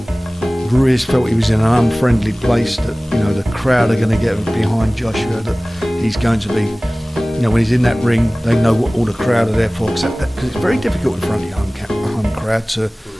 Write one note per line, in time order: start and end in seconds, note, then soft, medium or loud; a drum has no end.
0.08 0.63 F2 loud
0.08 bombo low medium
0.08 cowbell loud
0.08 high conga soft
0.08 long guiro medium
0.26 bombo rim medium
0.41 0.65 C4 medium
0.41 0.65 F4 medium
0.41 0.65 G#4 medium
0.41 bombo rim medium
0.41 high conga medium
0.41 short guiro medium
0.59 short guiro medium
0.75 1.02 C2 medium
0.75 bombo low medium
0.75 cowbell medium
0.75 high conga soft
0.75 low conga medium
0.75 long guiro medium
1.08 1.36 F2 medium
1.08 1.32 C4 medium
1.08 1.33 F4 medium
1.08 1.33 G#4 medium
1.08 bombo rim medium
1.08 high conga medium
1.08 low timbale medium
1.08 short guiro medium
1.26 short guiro medium
1.42 1.97 D#2 loud
1.42 bombo low medium
1.42 cowbell loud
1.42 high conga soft
1.42 long guiro medium
1.60 bombo rim medium
1.76 2.00 A#3 medium
1.76 2.00 D#4 medium
1.76 2.00 G4 loud
1.76 bombo rim medium
1.76 high conga medium
1.76 short guiro medium
1.94 short guiro medium
2.10 2.37 A#1 medium
2.10 bombo low medium
2.10 cowbell medium
2.10 high conga soft
2.10 low conga medium
2.10 long guiro medium
2.43 2.71 G2 medium
2.43 2.67 A#3 medium
2.43 2.67 D#4 medium
2.43 2.68 G4 medium
2.43 bombo low medium
2.43 bombo rim medium
2.43 high conga medium
2.43 low timbale medium
2.43 short guiro medium
2.61 short guiro medium
2.77 3.32 D#2 loud
2.77 bombo low medium
2.77 cowbell loud
2.77 high conga soft
2.77 long guiro medium
3.11 3.35 A#3 medium
3.11 3.35 D#4 medium
3.11 3.36 G4 medium
3.11 bombo rim medium
3.11 high conga medium
3.11 short guiro medium
3.29 short guiro medium
3.45 3.73 A#1 medium
3.45 bombo low medium
3.45 cowbell medium
3.45 high conga soft
3.45 low conga medium
3.45 long guiro medium
3.62 high conga medium
3.79 4.06 G2 loud
3.79 4.03 A#3 medium
3.79 4.03 D#4 medium
3.79 4.03 G4 medium
3.79 bombo rim medium
3.79 high conga medium
3.79 short guiro medium
3.96 short guiro medium
4.13 4.67 F2 loud
4.13 bombo low medium
4.13 cowbell loud
4.13 high conga soft
4.13 low conga medium
4.13 long guiro medium
4.46 4.70 C4 medium
4.46 4.70 F4 medium
4.46 4.71 G#4 medium
4.46 bombo rim medium
4.46 high conga medium
4.46 short guiro medium
4.63 short guiro medium
4.80 5.08 C2 loud
4.80 bombo low medium
4.80 cowbell medium
4.80 high conga soft
4.80 low conga medium
4.80 long guiro medium
5.13 5.41 G#2 medium
5.13 5.38 C4 medium
5.13 5.38 F4 medium
5.13 5.38 G#4 medium
5.13 bombo rim medium
5.13 high conga medium
5.13 low conga medium
5.13 low timbale medium
5.13 short guiro medium
5.31 short guiro medium
5.47 6.02 F2 medium
5.47 bombo low medium
5.47 cowbell loud
5.47 high conga soft
5.47 long guiro medium
5.65 bombo rim medium
5.81 6.05 C4 medium
5.81 6.05 F4 medium
5.81 6.05 G#4 medium
5.81 bombo rim medium
5.81 high conga medium
5.81 short guiro medium
5.99 short guiro medium
6.14 6.43 C2 medium
6.14 bombo low medium
6.14 cowbell medium
6.14 high conga soft
6.14 low conga medium
6.14 long guiro medium
6.32 high conga medium
6.48 6.76 G#2 medium
6.48 6.72 C4 medium
6.48 6.73 F4 medium
6.48 6.73 G#4 medium
6.48 bombo rim medium
6.48 high conga medium
6.48 low timbale medium
6.48 short guiro medium
6.66 short guiro medium
6.82 7.37 D#2 loud
6.82 bombo low medium
6.82 cowbell loud
6.82 high conga soft
6.82 long guiro medium
7.16 7.40 A#3 medium
7.16 7.40 D#4 medium
7.16 7.41 G4 medium
7.16 bombo rim medium
7.16 high conga medium
7.16 short guiro medium
7.34 short guiro medium
7.50 7.78 A#1 medium
7.50 bombo low medium
7.50 cowbell medium
7.50 high conga soft
7.50 low conga medium
7.50 long guiro medium
7.83 8.11 G2 medium
7.83 8.08 A#3 medium
7.83 8.08 D#4 medium
7.83 8.08 G4 medium
7.83 bombo low medium
7.83 bombo rim medium
7.83 high conga medium
7.83 low conga medium
7.83 low timbale medium
7.83 short guiro medium
8.01 short guiro medium
8.18 8.72 D#2 medium
8.18 bombo low medium
8.18 cowbell loud
8.18 high conga soft
8.18 long guiro medium
8.35 bombo rim medium
8.51 8.76 A#3 medium
8.51 8.76 D#4 medium
8.51 8.76 G4 medium
8.51 bombo rim medium
8.51 high conga loud
8.51 short guiro medium
8.68 short guiro medium
8.86 9.13 A#1 medium
8.86 bombo low medium
8.86 cowbell medium
8.86 high conga soft
8.86 low conga medium
8.86 long guiro medium
9.19 9.46 G2 medium
9.19 9.43 A#3 medium
9.19 9.43 D#4 medium
9.19 9.44 G4 medium
9.19 bombo rim medium
9.19 high conga medium
9.19 low timbale medium
9.19 short guiro medium
9.37 short guiro medium
9.53 10.08 F2 loud
9.53 bombo low medium
9.53 cowbell loud
9.53 high conga soft
9.53 long guiro medium
9.87 10.11 C4 medium
9.87 10.11 F4 medium
9.87 10.11 G#4 loud
9.87 bombo rim medium
9.87 high conga medium
9.87 high timbale medium
9.87 short guiro medium
10.03 high conga medium
10.03 high timbale loud
10.03 short guiro medium
10.20 10.48 C2 medium
10.20 bombo low medium
10.20 cowbell medium
10.20 high conga medium
10.20 long guiro medium
10.37 low timbale loud
10.54 10.82 G#2 medium
10.54 10.78 C4 medium
10.54 10.78 F4 medium
10.54 10.79 G#4 medium
10.54 bombo rim medium
10.54 low conga medium
10.54 low timbale medium
10.54 short guiro medium
10.71 low conga medium
10.71 low timbale medium
10.71 short guiro medium
10.88 11.43 F2 loud
10.88 bombo low medium
10.88 cowbell loud
10.88 high conga soft
10.88 long guiro medium
11.06 bombo rim medium
11.22 11.46 C4 medium
11.22 11.46 F4 medium
11.22 11.46 G#4 medium
11.22 bombo rim medium
11.22 high conga medium
11.22 short guiro medium
11.38 short guiro medium
11.56 11.83 C2 medium
11.56 bombo low medium
11.56 cowbell medium
11.56 high conga soft
11.56 low conga medium
11.56 long guiro medium
11.89 12.17 G#2 medium
11.89 12.13 C4 medium
11.89 12.13 F4 medium
11.89 12.13 G#4 medium
11.89 bombo rim medium
11.89 high conga medium
11.89 low timbale medium
11.89 short guiro medium
12.06 short guiro medium
12.24 12.44 D#2 medium
12.24 bombo low medium
12.24 cowbell loud
12.24 high conga soft
12.24 long guiro medium
12.41 bombo rim medium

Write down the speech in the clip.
Ruiz felt he was in an unfriendly place. That you know the crowd are going to get behind Joshua. That he's going to be, you know, when he's in that ring, they know what all the crowd are there for. Because it's very difficult in front of your home, ca- home crowd to,